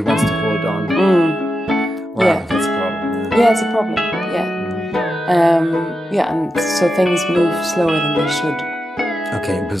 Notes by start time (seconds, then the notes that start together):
0.06 E3 C#4 E4 G#4 A4
0.10 C#5
0.88 G#3 C#4 E4 G#4 E5
1.39 C#4 E4
1.68 A3 C#4 E4 A4 F#5
2.20 A3 A4 F#5
2.50 G#3 C#4 E4 G#4 E5
3.01 C#4 E4
3.31 A3 D#4 F#4 A4 B4 F5
3.49 F#5
3.96 G#3 G#4 E5
4.12 F#3 D#4 F#4 A4 B4 D#5
4.93 D#3 D#4 F#4 A4 B4
5.73 D#4 F#4 A4 B4
6.24 D#4 F#4 A4
6.55 G#3 D4 E4 G#4 B4 D5
7.06 F#3 F#4 D5
7.35 G#3 D4 E4 G#4 B4 E5
7.86 G#3 G#4 E5
8.15 B3 D4 E4 G#4 B4
8.19 B4 F#5
8.97 G#3 D4 E4 G#4 B4 E5
9.48 D4 E4 B4